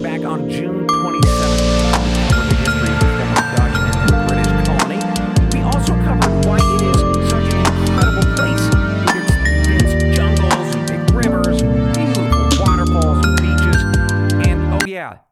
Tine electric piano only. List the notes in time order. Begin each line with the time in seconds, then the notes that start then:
Already playing: E3 A#3 D4 E4 A4 A#4 C5
1.19 A#2 A#3
1.23 A4 C5
1.27 D5
4.05 G3 D4 A4
4.11 A#4 F5
6.21 F#3 C#4 G#4 A#4
6.25 E5
6.91 F3 C4 D#4
6.95 G4 A4 D5
9.77 D#3 A#3 F4
9.83 G4 D5
11.20 A#2 A#3 C4
11.26 A4 D5
12.63 D#3 A#3 F4
12.69 D4 G4